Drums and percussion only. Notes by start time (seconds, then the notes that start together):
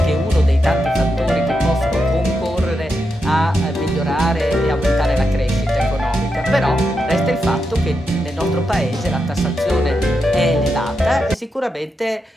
0.31 hi-hat pedal, ride
0.64 ride
0.95 hi-hat pedal, ride
1.28 ride
1.61 hi-hat pedal, ride
1.93 ride
2.25 hi-hat pedal, ride
2.45 ride
2.57 ride
2.90 hi-hat pedal, ride
3.10 ride
3.23 ride
3.55 hi-hat pedal, ride
3.75 ride
3.87 ride
4.20 hi-hat pedal, ride
4.40 ride
4.52 ride
4.84 hi-hat pedal, ride
5.05 ride
5.17 ride
5.49 hi-hat pedal, ride
5.69 ride
5.81 ride
6.13 hi-hat pedal, ride
6.46 ride
6.78 hi-hat pedal, ride
7.10 ride
7.43 hi-hat pedal, ride
7.63 ride
7.75 ride
8.08 hi-hat pedal, ride
8.28 ride
8.40 ride
8.73 hi-hat pedal, ride
8.93 snare, ride
9.05 ride
9.37 hi-hat pedal, ride
9.57 ride
9.69 ride
10.02 hi-hat pedal, ride
10.21 ride
10.33 ride
10.66 hi-hat pedal, ride
10.86 ride
10.98 ride
11.30 hi-hat pedal, ride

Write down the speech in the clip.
che uno dei tanti fattori che possono concorrere a migliorare e aumentare la crescita economica, però resta il fatto che nel nostro paese la tassazione è elevata e sicuramente